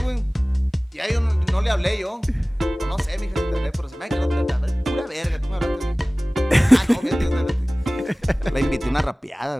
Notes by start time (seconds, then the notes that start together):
0.00 G1
0.17 closed hi-hat
0.35 C2 D4 F4 G4 C5, kick, closed hi-hat
0.55 closed hi-hat
0.74 kick, closed hi-hat
0.92 closed hi-hat
1.10 D2 D4 F4 A4 C5, kick, closed hi-hat
1.29 D4 F4 A4 C5, closed hi-hat
1.47 B1, kick, cross-stick, closed hi-hat
1.68 closed hi-hat
1.86 D4 F4 A4 C5, kick, closed hi-hat
2.06 closed hi-hat
2.23 F1, kick, closed hi-hat, cabasa
2.43 closed hi-hat
2.60 E4 F4 A4 C5, kick, closed hi-hat, cabasa
2.80 G1 E4 A4 C5, closed hi-hat, cabasa
2.98 F1, kick, cross-stick, closed hi-hat
3.18 closed hi-hat, cabasa
3.36 A1 E4 F4 A4 C5, kick, closed hi-hat, cabasa
3.55 E4 A4 C5, closed hi-hat
3.74 kick, closed hi-hat, cabasa
3.92 closed hi-hat
4.11 D2 D4 F4 A4 C5, kick, closed hi-hat, cabasa
4.30 D4 F4 A4 C5, closed hi-hat
4.48 B1, kick, cross-stick, closed hi-hat
4.68 closed hi-hat, cabasa
4.86 D4 F4 A4 C5, kick, closed hi-hat, cabasa
5.07 closed hi-hat
5.24 G1, kick, closed hi-hat, cabasa
5.43 closed hi-hat
5.61 D4 F4 G4 C5, kick, closed hi-hat, cabasa
5.80 A1 F4 G4 C5, closed hi-hat, cabasa
5.99 G1, kick, cross-stick, closed hi-hat
6.19 closed hi-hat, cabasa
6.36 C2 D4 F4 G4 C5, kick, closed hi-hat, cabasa
6.56 F4 G4 C5, closed hi-hat
6.74 kick, closed hi-hat, cabasa
6.93 closed hi-hat
7.11 D2 C4 D4 F4 A4 C5, kick, closed hi-hat, cabasa
7.31 C4 D4 F4 A4 C5, closed hi-hat
7.48 B1, kick, cross-stick, closed hi-hat
7.68 closed hi-hat, cabasa
7.86 C4 D4 F4 A4 C5, kick, closed hi-hat, cabasa
8.06 closed hi-hat
8.23 F1, kick, closed hi-hat, cabasa
8.43 closed hi-hat
8.61 C4 E4 F4 A4 C5, kick, closed hi-hat, cabasa
8.81 G1 C4 E4 A4, closed hi-hat, cabasa
8.98 F1, kick, cross-stick, closed hi-hat